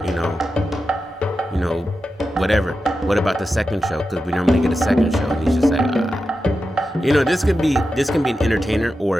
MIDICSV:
0, 0, Header, 1, 5, 480
1, 0, Start_track
1, 0, Key_signature, 3, "major"
1, 0, Tempo, 326619
1, 830, Time_signature, 12, 3, 24, 8
1, 13303, End_track
2, 0, Start_track
2, 0, Title_t, "Talking drum"
2, 0, Program_c, 0, 116
2, 6584, Note_on_c, 0, 59, 91
2, 7207, Note_off_c, 0, 59, 0
2, 7207, Note_on_c, 0, 59, 57
2, 7312, Note_on_c, 0, 57, 85
2, 7334, Note_off_c, 0, 59, 0
2, 8029, Note_off_c, 0, 57, 0
2, 8038, Note_on_c, 0, 59, 85
2, 8261, Note_off_c, 0, 59, 0
2, 8277, Note_on_c, 0, 61, 78
2, 8501, Note_off_c, 0, 61, 0
2, 8520, Note_on_c, 0, 59, 77
2, 8749, Note_on_c, 0, 57, 85
2, 8771, Note_off_c, 0, 59, 0
2, 9473, Note_off_c, 0, 57, 0
2, 9490, Note_on_c, 0, 54, 82
2, 10209, Note_on_c, 0, 52, 65
2, 10232, Note_off_c, 0, 54, 0
2, 10923, Note_off_c, 0, 52, 0
2, 13303, End_track
3, 0, Start_track
3, 0, Title_t, "Bombo"
3, 587, Note_on_c, 9, 37, 69
3, 733, Note_off_c, 9, 37, 0
3, 823, Note_on_c, 9, 43, 84
3, 970, Note_off_c, 9, 43, 0
3, 1310, Note_on_c, 9, 37, 85
3, 1457, Note_off_c, 9, 37, 0
3, 2040, Note_on_c, 9, 37, 64
3, 2187, Note_off_c, 9, 37, 0
3, 2274, Note_on_c, 9, 37, 28
3, 2274, Note_on_c, 9, 43, 88
3, 2421, Note_off_c, 9, 37, 0
3, 2421, Note_off_c, 9, 43, 0
3, 3475, Note_on_c, 9, 37, 73
3, 3622, Note_off_c, 9, 37, 0
3, 3713, Note_on_c, 9, 43, 90
3, 3860, Note_off_c, 9, 43, 0
3, 4204, Note_on_c, 9, 37, 84
3, 4351, Note_off_c, 9, 37, 0
3, 4927, Note_on_c, 9, 37, 62
3, 5074, Note_off_c, 9, 37, 0
3, 5158, Note_on_c, 9, 37, 26
3, 5158, Note_on_c, 9, 43, 90
3, 5305, Note_off_c, 9, 37, 0
3, 5305, Note_off_c, 9, 43, 0
3, 5405, Note_on_c, 9, 37, 25
3, 5552, Note_off_c, 9, 37, 0
3, 5632, Note_on_c, 9, 37, 79
3, 5779, Note_off_c, 9, 37, 0
3, 6363, Note_on_c, 9, 37, 62
3, 6510, Note_off_c, 9, 37, 0
3, 6602, Note_on_c, 9, 43, 78
3, 6749, Note_off_c, 9, 43, 0
3, 7080, Note_on_c, 9, 37, 79
3, 7227, Note_off_c, 9, 37, 0
3, 7804, Note_on_c, 9, 37, 60
3, 7951, Note_off_c, 9, 37, 0
3, 8041, Note_on_c, 9, 37, 29
3, 8041, Note_on_c, 9, 43, 83
3, 8188, Note_off_c, 9, 37, 0
3, 8188, Note_off_c, 9, 43, 0
3, 8509, Note_on_c, 9, 37, 89
3, 8656, Note_off_c, 9, 37, 0
3, 9244, Note_on_c, 9, 37, 74
3, 9390, Note_off_c, 9, 37, 0
3, 9481, Note_on_c, 9, 43, 94
3, 9628, Note_off_c, 9, 43, 0
3, 9953, Note_on_c, 9, 37, 88
3, 10100, Note_off_c, 9, 37, 0
3, 10681, Note_on_c, 9, 37, 66
3, 10828, Note_off_c, 9, 37, 0
3, 10923, Note_on_c, 9, 37, 29
3, 10923, Note_on_c, 9, 43, 92
3, 11070, Note_off_c, 9, 37, 0
3, 11070, Note_off_c, 9, 43, 0
3, 11401, Note_on_c, 9, 37, 85
3, 11548, Note_off_c, 9, 37, 0
3, 12122, Note_on_c, 9, 37, 76
3, 12269, Note_off_c, 9, 37, 0
3, 12353, Note_on_c, 9, 43, 92
3, 12500, Note_off_c, 9, 43, 0
3, 13303, End_track
4, 0, Start_track
4, 0, Title_t, "Djembe"
4, 111, Note_on_c, 9, 62, 64
4, 258, Note_off_c, 9, 62, 0
4, 346, Note_on_c, 9, 62, 73
4, 346, Note_on_c, 9, 63, 70
4, 493, Note_off_c, 9, 62, 0
4, 493, Note_off_c, 9, 63, 0
4, 597, Note_on_c, 9, 62, 67
4, 743, Note_off_c, 9, 62, 0
4, 825, Note_on_c, 9, 63, 74
4, 835, Note_on_c, 9, 62, 21
4, 835, Note_on_c, 9, 64, 70
4, 972, Note_off_c, 9, 63, 0
4, 982, Note_off_c, 9, 62, 0
4, 982, Note_off_c, 9, 64, 0
4, 1061, Note_on_c, 9, 62, 67
4, 1067, Note_off_c, 9, 62, 0
4, 1067, Note_on_c, 9, 62, 55
4, 1067, Note_on_c, 9, 63, 54
4, 1214, Note_off_c, 9, 62, 0
4, 1214, Note_off_c, 9, 63, 0
4, 1785, Note_on_c, 9, 62, 67
4, 1785, Note_on_c, 9, 63, 68
4, 1785, Note_on_c, 9, 64, 69
4, 1932, Note_off_c, 9, 62, 0
4, 1932, Note_off_c, 9, 63, 0
4, 1932, Note_off_c, 9, 64, 0
4, 2518, Note_on_c, 9, 63, 48
4, 2665, Note_off_c, 9, 63, 0
4, 2746, Note_on_c, 9, 64, 64
4, 2893, Note_off_c, 9, 64, 0
4, 3229, Note_on_c, 9, 63, 59
4, 3239, Note_on_c, 9, 62, 69
4, 3376, Note_off_c, 9, 63, 0
4, 3386, Note_off_c, 9, 62, 0
4, 3480, Note_on_c, 9, 63, 68
4, 3627, Note_off_c, 9, 63, 0
4, 3714, Note_on_c, 9, 64, 56
4, 3861, Note_off_c, 9, 64, 0
4, 3958, Note_on_c, 9, 62, 46
4, 3958, Note_on_c, 9, 63, 48
4, 4105, Note_off_c, 9, 62, 0
4, 4105, Note_off_c, 9, 63, 0
4, 4204, Note_on_c, 9, 62, 70
4, 4351, Note_off_c, 9, 62, 0
4, 4442, Note_on_c, 9, 63, 72
4, 4589, Note_off_c, 9, 63, 0
4, 4677, Note_on_c, 9, 62, 67
4, 4677, Note_on_c, 9, 63, 65
4, 4677, Note_on_c, 9, 64, 62
4, 4824, Note_off_c, 9, 62, 0
4, 4824, Note_off_c, 9, 63, 0
4, 4824, Note_off_c, 9, 64, 0
4, 4915, Note_on_c, 9, 62, 20
4, 5062, Note_off_c, 9, 62, 0
4, 5393, Note_on_c, 9, 64, 38
4, 5540, Note_off_c, 9, 64, 0
4, 5640, Note_on_c, 9, 64, 44
4, 5787, Note_off_c, 9, 64, 0
4, 5879, Note_on_c, 9, 64, 47
4, 6026, Note_off_c, 9, 64, 0
4, 6124, Note_on_c, 9, 62, 50
4, 6271, Note_off_c, 9, 62, 0
4, 6368, Note_on_c, 9, 62, 51
4, 6515, Note_off_c, 9, 62, 0
4, 6599, Note_on_c, 9, 62, 93
4, 6610, Note_off_c, 9, 62, 0
4, 6610, Note_on_c, 9, 62, 21
4, 6610, Note_on_c, 9, 64, 69
4, 6757, Note_off_c, 9, 62, 0
4, 6757, Note_off_c, 9, 64, 0
4, 6837, Note_on_c, 9, 63, 69
4, 6847, Note_off_c, 9, 63, 0
4, 6847, Note_on_c, 9, 62, 57
4, 6847, Note_on_c, 9, 63, 56
4, 6994, Note_off_c, 9, 62, 0
4, 6994, Note_off_c, 9, 63, 0
4, 7068, Note_on_c, 9, 63, 68
4, 7215, Note_off_c, 9, 63, 0
4, 7320, Note_on_c, 9, 63, 67
4, 7467, Note_off_c, 9, 63, 0
4, 7552, Note_on_c, 9, 62, 89
4, 7559, Note_off_c, 9, 62, 0
4, 7559, Note_on_c, 9, 62, 70
4, 7559, Note_on_c, 9, 63, 67
4, 7559, Note_on_c, 9, 64, 68
4, 7706, Note_off_c, 9, 62, 0
4, 7706, Note_off_c, 9, 63, 0
4, 7706, Note_off_c, 9, 64, 0
4, 7794, Note_on_c, 9, 63, 68
4, 7941, Note_off_c, 9, 63, 0
4, 8032, Note_on_c, 9, 63, 76
4, 8179, Note_off_c, 9, 63, 0
4, 8277, Note_on_c, 9, 62, 52
4, 8277, Note_on_c, 9, 63, 67
4, 8424, Note_off_c, 9, 62, 0
4, 8424, Note_off_c, 9, 63, 0
4, 8507, Note_on_c, 9, 64, 68
4, 8654, Note_off_c, 9, 64, 0
4, 8999, Note_on_c, 9, 62, 62
4, 8999, Note_on_c, 9, 63, 64
4, 9146, Note_off_c, 9, 62, 0
4, 9146, Note_off_c, 9, 63, 0
4, 9476, Note_on_c, 9, 62, 19
4, 9476, Note_on_c, 9, 64, 62
4, 9623, Note_off_c, 9, 62, 0
4, 9623, Note_off_c, 9, 64, 0
4, 9730, Note_on_c, 9, 62, 49
4, 9730, Note_on_c, 9, 63, 48
4, 9877, Note_off_c, 9, 62, 0
4, 9877, Note_off_c, 9, 63, 0
4, 10440, Note_on_c, 9, 62, 74
4, 10444, Note_off_c, 9, 62, 0
4, 10444, Note_on_c, 9, 62, 65
4, 10444, Note_on_c, 9, 63, 64
4, 10444, Note_on_c, 9, 64, 61
4, 10591, Note_off_c, 9, 62, 0
4, 10591, Note_off_c, 9, 63, 0
4, 10591, Note_off_c, 9, 64, 0
4, 10919, Note_on_c, 9, 63, 76
4, 11066, Note_off_c, 9, 63, 0
4, 11159, Note_on_c, 9, 63, 67
4, 11161, Note_off_c, 9, 63, 0
4, 11161, Note_on_c, 9, 62, 50
4, 11161, Note_on_c, 9, 63, 48
4, 11308, Note_off_c, 9, 62, 0
4, 11308, Note_off_c, 9, 63, 0
4, 11397, Note_on_c, 9, 64, 63
4, 11409, Note_on_c, 9, 63, 69
4, 11544, Note_off_c, 9, 64, 0
4, 11556, Note_off_c, 9, 63, 0
4, 11883, Note_on_c, 9, 62, 70
4, 11886, Note_off_c, 9, 62, 0
4, 11886, Note_on_c, 9, 62, 64
4, 11886, Note_on_c, 9, 63, 66
4, 12033, Note_off_c, 9, 62, 0
4, 12033, Note_off_c, 9, 63, 0
4, 12353, Note_on_c, 9, 63, 73
4, 12355, Note_on_c, 9, 62, 20
4, 12355, Note_on_c, 9, 64, 65
4, 12500, Note_off_c, 9, 63, 0
4, 12502, Note_off_c, 9, 62, 0
4, 12502, Note_off_c, 9, 64, 0
4, 12591, Note_on_c, 9, 63, 69
4, 12593, Note_off_c, 9, 63, 0
4, 12593, Note_on_c, 9, 62, 50
4, 12593, Note_on_c, 9, 63, 50
4, 12740, Note_off_c, 9, 62, 0
4, 12740, Note_off_c, 9, 63, 0
4, 12827, Note_on_c, 9, 63, 68
4, 12974, Note_off_c, 9, 63, 0
4, 13303, End_track
5, 0, Start_track
5, 0, Title_t, "Drums"
5, 112, Note_on_c, 9, 56, 42
5, 259, Note_off_c, 9, 56, 0
5, 347, Note_on_c, 9, 56, 39
5, 494, Note_off_c, 9, 56, 0
5, 827, Note_on_c, 9, 56, 53
5, 974, Note_off_c, 9, 56, 0
5, 1314, Note_on_c, 9, 56, 40
5, 1461, Note_off_c, 9, 56, 0
5, 1804, Note_on_c, 9, 56, 43
5, 1951, Note_off_c, 9, 56, 0
5, 2042, Note_on_c, 9, 56, 41
5, 2189, Note_off_c, 9, 56, 0
5, 2511, Note_on_c, 9, 56, 44
5, 2658, Note_off_c, 9, 56, 0
5, 2999, Note_on_c, 9, 56, 44
5, 3146, Note_off_c, 9, 56, 0
5, 3240, Note_on_c, 9, 56, 46
5, 3387, Note_off_c, 9, 56, 0
5, 3722, Note_on_c, 9, 56, 58
5, 3869, Note_off_c, 9, 56, 0
5, 4195, Note_on_c, 9, 56, 47
5, 4341, Note_off_c, 9, 56, 0
5, 4675, Note_on_c, 9, 56, 43
5, 4822, Note_off_c, 9, 56, 0
5, 4916, Note_on_c, 9, 56, 42
5, 5063, Note_off_c, 9, 56, 0
5, 5402, Note_on_c, 9, 56, 44
5, 5549, Note_off_c, 9, 56, 0
5, 5881, Note_on_c, 9, 56, 45
5, 6028, Note_off_c, 9, 56, 0
5, 6124, Note_on_c, 9, 56, 43
5, 6271, Note_off_c, 9, 56, 0
5, 6597, Note_on_c, 9, 56, 59
5, 6744, Note_off_c, 9, 56, 0
5, 7070, Note_on_c, 9, 56, 43
5, 7217, Note_off_c, 9, 56, 0
5, 7561, Note_on_c, 9, 56, 47
5, 7708, Note_off_c, 9, 56, 0
5, 7794, Note_on_c, 9, 56, 42
5, 7941, Note_off_c, 9, 56, 0
5, 8277, Note_on_c, 9, 56, 46
5, 8423, Note_off_c, 9, 56, 0
5, 8756, Note_on_c, 9, 56, 45
5, 8903, Note_off_c, 9, 56, 0
5, 9471, Note_on_c, 9, 56, 59
5, 9618, Note_off_c, 9, 56, 0
5, 9956, Note_on_c, 9, 56, 42
5, 10103, Note_off_c, 9, 56, 0
5, 10438, Note_on_c, 9, 56, 42
5, 10585, Note_off_c, 9, 56, 0
5, 10674, Note_on_c, 9, 56, 44
5, 10821, Note_off_c, 9, 56, 0
5, 11160, Note_on_c, 9, 56, 41
5, 11307, Note_off_c, 9, 56, 0
5, 11643, Note_on_c, 9, 56, 39
5, 11790, Note_off_c, 9, 56, 0
5, 11882, Note_on_c, 9, 56, 37
5, 12029, Note_off_c, 9, 56, 0
5, 12353, Note_on_c, 9, 56, 51
5, 12500, Note_off_c, 9, 56, 0
5, 12831, Note_on_c, 9, 56, 37
5, 12978, Note_off_c, 9, 56, 0
5, 13303, End_track
0, 0, End_of_file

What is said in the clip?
you know you know whatever. What about the second show? Because we normally get a second show, and he's just like, ah, you know, this could be this can be an entertainer or